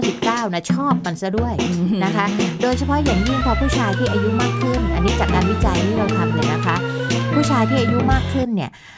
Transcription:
0.02 snare
0.22 snare
0.36 hi-hat pedal
0.70 high tom
0.91 high tom
1.04 hi-hat pedal
1.38 floor tom
1.59 snare
1.72 hi-hat pedal
2.05 snare
2.26 snare
2.39 snare, hi-hat pedal
2.59 snare
2.72 tonewheel organ E2, ride
3.06 tonewheel organ D2 F5, snare, hi-hat pedal, ride
3.17 tonewheel organ C2
3.26 tonewheel organ A#2 D#5, ride
3.40 tonewheel organ C2 E5
3.61 tonewheel organ D5
3.72 tonewheel organ A#2 C5, snare, hi-hat pedal, ride
3.93 tonewheel organ B4, ride
4.06 tonewheel organ G2 A#4, ride
4.29 tonewheel organ A4
4.39 tonewheel organ A#2, snare, hi-hat pedal, ride
4.44 tonewheel organ G4
4.61 tonewheel organ F4, ride
4.73 tonewheel organ C2 E4, ride
4.96 tonewheel organ G4
5.07 tonewheel organ D2 A#4, snare, hi-hat pedal, ride
5.28 hollow-body jazz guitar F3 A3 D#4 G4, tonewheel organ G#4, ride
5.41 tonewheel organ F2 A4, ride
5.62 tonewheel organ C4, kick
5.75 tonewheel organ G2 D#4, snare, hi-hat pedal, ride
5.96 tonewheel organ G2 G4, hollow-body jazz guitar F3 A3 D#4 G4
6.08 tonewheel organ A2 A4, ride
6.32 tonewheel organ A#4
6.42 tonewheel organ A#2 G#4, snare, hi-hat pedal, ride
6.63 tonewheel organ A4, ride
6.76 tonewheel organ C3 A#4, ride
6.99 tonewheel organ B4
7.10 tonewheel organ A#2, snare, hi-hat pedal, ride
7.15 tonewheel organ C5
7.31 hollow-body jazz guitar E3 A#3 D4, tonewheel organ E5
7.43 tonewheel organ A2, ride
7.77 tonewheel organ G2, hi-hat pedal, mid tom
7.88 mid tom
7.99 hollow-body jazz guitar F3 A3 D#4 G4, mid tom
8.11 tonewheel organ F2, kick, crash

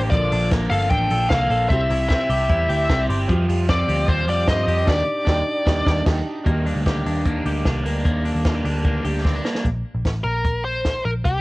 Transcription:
Already playing: overdriven electric guitar A#3 D4 G4, clean electric guitar A#3 D4, upright piano D4 D#4 G4
0.10 picked electric bass A#1, overdriven electric guitar A#2 D3 F3 A#3 D4 A4, upright piano A#3 D4 A4, lead electric guitar D5, kick, closed hi-hat
0.32 picked electric bass A#1, overdriven electric guitar F3 A#3 D4 A4, open hi-hat
0.51 overdriven electric guitar A#2 D3 F3 A#3 D4 A4, kick, snare, closed hi-hat
0.70 picked electric bass G1, overdriven electric guitar F3 A#3 D4 A4, lead electric guitar F5, open hi-hat
0.90 picked electric bass A1, overdriven electric guitar F3 A#3 D4 A4, lead electric guitar G5, kick, closed hi-hat
1.10 picked electric bass A#1, overdriven electric guitar F3 A#3 D4 A4, open hi-hat
1.29 picked electric bass C2, overdriven electric guitar A#2 D3 F3 A#3 D4 A4, lead electric guitar F5, kick, snare, closed hi-hat
1.50 picked electric bass A#1, overdriven electric guitar F3 A#3 D4 A4, open hi-hat
1.69 picked electric bass C2, overdriven electric guitar C3 G3 C4 E4 G4, upright piano C4 E4 G4, lead electric guitar E5, kick, closed hi-hat
1.90 picked electric bass C2, overdriven electric guitar C4 E4 G4, open hi-hat
2.09 overdriven electric guitar C3 G3 C4 E4 G4, lead electric guitar E5, kick, snare, closed hi-hat
2.30 picked electric bass C2, overdriven electric guitar C4 E4 G4, open hi-hat
2.49 picked electric bass E2, overdriven electric guitar G3 C4 E4 G4, kick, closed hi-hat
2.69 picked electric bass D2, overdriven electric guitar C4 E4 G4, upright piano E5, open hi-hat
2.89 picked electric bass C2, overdriven electric guitar C3 G3 C4 E4 G4, upright piano G5, kick, snare
3.09 picked electric bass G1, overdriven electric guitar C4 E4 G4, upright piano C6, open hi-hat
3.28 picked electric bass F2, overdriven electric guitar F3 G3 C4 F4, upright piano C4 F4 G4, kick, closed hi-hat
3.48 picked electric bass F2, overdriven electric guitar G3 C4 F4, open hi-hat
3.68 overdriven electric guitar F3 G3 C4 F4, lead electric guitar D5, kick, snare, closed hi-hat
3.88 picked electric bass D2, overdriven electric guitar G3 C4 F4, clean electric guitar G4, open hi-hat
4.08 picked electric bass D#2, overdriven electric guitar F3 G3 C4 F4, lead electric guitar C5, kick
4.28 picked electric bass F2, overdriven electric guitar G3 C4 F4, clean electric guitar G4, lead electric guitar D5, open hi-hat
4.48 picked electric bass G2, overdriven electric guitar F3 G3 C4 F4, lead electric guitar D#5, kick, snare, closed hi-hat
4.67 picked electric bass F2, overdriven electric guitar G3 C4 F4, clean electric guitar G4, open hi-hat
4.85 picked electric bass D#2, overdriven electric guitar D#3 G3 A#3 D4, upright piano D4 D#4 G4, lead electric guitar D5, kick, snare, crash
5.25 picked electric bass D#2, overdriven electric guitar D#3 G3 A#3, upright piano D4 D#4 G4, kick, snare
5.29 overdriven electric guitar D4
5.65 picked electric bass D#2, overdriven electric guitar D#3 G3 A#3 D4, upright piano D4 D#4 G4, kick, snare
5.85 picked electric bass D#2, overdriven electric guitar G3 A#3 D4, upright piano D4 D#4 G4, kick, snare
6.05 picked electric bass D#2, overdriven electric guitar D#3 G3 A#3 D4, upright piano D4 D#4 G4, kick, snare, crash
6.44 picked electric bass D#2, overdriven electric guitar D#3 G3 A#3 D4, upright piano D4 D#4 G4, kick, closed hi-hat
6.65 overdriven electric guitar G3 A#3 D4, open hi-hat
6.76 picked electric bass D2
6.86 overdriven electric guitar D#3 G3 A#3 D4, clean electric guitar G4, kick, snare, closed hi-hat
7.05 picked electric bass D#2, overdriven electric guitar G3 A#3 D4, open hi-hat
7.25 overdriven electric guitar D#3 G3 A#3 D4, kick, closed hi-hat
7.45 picked electric bass D2, overdriven electric guitar G3 A#3 D4, clean electric guitar G4, open hi-hat
7.65 picked electric bass C2, overdriven electric guitar D#3 G3 A#3 D4, kick, snare, closed hi-hat
7.85 picked electric bass D2, overdriven electric guitar G3 A#3 D4, open hi-hat
8.05 picked electric bass D#2, overdriven electric guitar D#3 G3 A#3 D4, kick, closed hi-hat
8.25 overdriven electric guitar G3 A#3 D4, open hi-hat
8.35 picked electric bass D#2
8.45 overdriven electric guitar D#3 G3 A#3 D4, clean electric guitar F4, kick, snare, closed hi-hat
8.55 clean electric guitar G4
8.65 picked electric bass D2, overdriven electric guitar G3 A#3 D4, open hi-hat
8.85 overdriven electric guitar D#3 G3 A#3 D4, kick, closed hi-hat
9.05 picked electric bass D2, overdriven electric guitar G3 A#3 D4, clean electric guitar G4, open hi-hat
9.25 overdriven electric guitar D#3 G3 A#3 D4, clean electric guitar C4, kick, snare
9.35 clean electric guitar D4
9.45 overdriven electric guitar G3 A#3 D4, snare
9.55 snare
9.65 picked electric bass A#1, kick, closed hi-hat
9.95 picked electric bass A#1
10.05 picked electric bass A1, kick, snare, closed hi-hat
10.24 picked electric bass A#1, lead electric guitar A#4
10.44 kick, closed hi-hat
10.65 lead electric guitar C5
10.85 kick, snare, closed hi-hat
11.05 picked electric bass A#1, lead electric guitar A#4
11.25 picked electric bass C2, lead electric guitar G4, kick, closed hi-hat

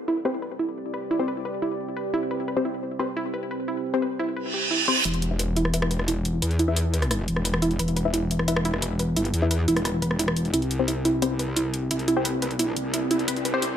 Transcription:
Already playing: ambient pad C4 G4 D5
0.08 synth arpeggio sound E4
0.25 synth stab C4 G4 C5, synth arpeggio sound B4
0.42 synth arpeggio sound B4
0.59 synth arpeggio sound E4
0.94 synth arpeggio sound B4
1.11 synth arpeggio sound E4
1.19 synth stab C4 G4 C5
1.28 synth arpeggio sound B4
1.45 synth arpeggio sound B4
1.62 synth arpeggio sound E4
1.97 synth arpeggio sound B4
2.14 synth arpeggio sound E4
2.31 synth arpeggio sound B4, ambient pad C5
2.48 synth arpeggio sound B4
2.57 synth stab C4 G4 C5
2.65 synth arpeggio sound E4
2.99 synth stab C4 G4 C5, synth arpeggio sound B4
3.17 synth arpeggio sound E4
3.34 synth arpeggio sound B4
3.51 synth arpeggio sound B4
3.68 synth arpeggio sound E4
3.94 synth stab C4 G4 C5
4.02 synth arpeggio sound B4
4.19 synth arpeggio sound E4
4.37 synth arpeggio sound B4, reverse cymbal
4.54 synth arpeggio sound G4
4.71 synth arpeggio sound E4
4.88 synth stab C4 G4 C5
5.05 wobble bass E1, ambient pad E4 B4 F#5, synth arpeggio sound E4, closed hi-hat
5.14 closed hi-hat
5.22 closed hi-hat
5.31 synth stab E4 B4 E5
5.39 synth arpeggio sound B4, closed hi-hat
5.56 synth arpeggio sound E4, closed hi-hat
5.65 cross-stick
5.74 synth stab E4 B4 E5, synth arpeggio sound B4, closed hi-hat
5.82 cross-stick
5.91 synth arpeggio sound B4, closed hi-hat
5.99 cross-stick
6.08 synth arpeggio sound E4, closed hi-hat
6.25 closed hi-hat
6.42 wobble bass E2, synth arpeggio sound B4, closed hi-hat
6.51 closed hi-hat
6.59 synth arpeggio sound E4, closed hi-hat
6.68 synth stab E4 B4 E5
6.76 synth arpeggio sound B4, closed hi-hat
6.94 synth arpeggio sound B4, closed hi-hat
7.02 cross-stick, closed hi-hat
7.11 synth arpeggio sound E4, cross-stick, closed hi-hat
7.28 wobble bass E1, closed hi-hat
7.36 cross-stick
7.45 synth arpeggio sound B4, closed hi-hat
7.54 cross-stick
7.62 synth arpeggio sound E4, closed hi-hat
7.71 closed hi-hat
7.79 wobble bass E1, synth arpeggio sound B4, closed hi-hat
7.88 closed hi-hat
7.97 synth arpeggio sound B4, closed hi-hat
8.05 synth stab E4 B4 E5
8.14 synth arpeggio sound E4, closed hi-hat
8.31 closed hi-hat
8.39 cross-stick
8.48 synth stab E4 B4 E5, synth arpeggio sound B4, closed hi-hat
8.56 cross-stick
8.65 synth arpeggio sound E4, closed hi-hat
8.74 cross-stick
8.82 synth arpeggio sound B4, closed hi-hat
8.99 synth arpeggio sound B4, closed hi-hat
9.16 wobble bass G1, synth arpeggio sound E4, closed hi-hat
9.25 closed hi-hat
9.34 wobble bass E2, closed hi-hat
9.42 synth stab E4 B4 E5
9.51 synth arpeggio sound B4, closed hi-hat
9.68 wobble bass E1, synth arpeggio sound E4, closed hi-hat
9.77 cross-stick, closed hi-hat
9.85 synth arpeggio sound B4, cross-stick, closed hi-hat
10.02 wobble bass E1, synth arpeggio sound B4, closed hi-hat
10.11 cross-stick
10.19 synth arpeggio sound E4, closed hi-hat
10.28 cross-stick
10.36 closed hi-hat
10.45 closed hi-hat
10.54 wobble bass C2, ambient pad C4 G4 D5, synth arpeggio sound E4, closed hi-hat, riser
10.62 closed hi-hat
10.71 closed hi-hat
10.79 synth stab C4 G4 C5
10.88 synth arpeggio sound E4, closed hi-hat
11.05 synth arpeggio sound E4, closed hi-hat
11.22 synth stab C4 G4 C5, synth arpeggio sound B4, closed hi-hat
11.39 synth arpeggio sound B4, closed hi-hat
11.56 synth arpeggio sound E4, closed hi-hat
11.74 closed hi-hat
11.91 wobble bass C2, synth arpeggio sound E4, closed hi-hat
11.99 closed hi-hat
12.08 synth arpeggio sound E4, closed hi-hat
12.17 synth stab C4 G4 C5
12.25 synth arpeggio sound B4, closed hi-hat
12.42 synth arpeggio sound B4, closed hi-hat
12.51 wobble bass B1, closed hi-hat
12.59 synth arpeggio sound E4, closed hi-hat
12.76 wobble bass C2, closed hi-hat
12.94 synth arpeggio sound E4, closed hi-hat
13.11 synth arpeggio sound E4, closed hi-hat
13.19 closed hi-hat
13.28 wobble bass C2, synth arpeggio sound B4, closed hi-hat
13.37 closed hi-hat
13.45 synth arpeggio sound B4, closed hi-hat
13.54 synth stab C4 G4 C5
13.62 synth arpeggio sound E4, closed hi-hat

